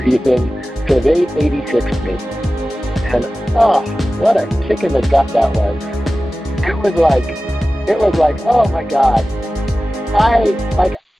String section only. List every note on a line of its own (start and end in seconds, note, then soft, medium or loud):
0.00 0.33 E3 medium
0.00 0.35 F#3 medium
0.00 0.33 C#4 medium
0.37 4.47 D#3 medium
0.37 8.61 G#3 medium
0.37 4.47 C4 medium
4.51 8.61 E3 medium
4.51 6.56 C#4 medium
6.58 8.63 D#5 medium
8.65 10.95 D#3 medium
8.65 10.95 G#3 medium
8.65 10.95 C4 medium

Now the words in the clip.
Ethan, so they 86'd me. And oh, what a kick in the gut that was. It was like, it was like, oh my God, I like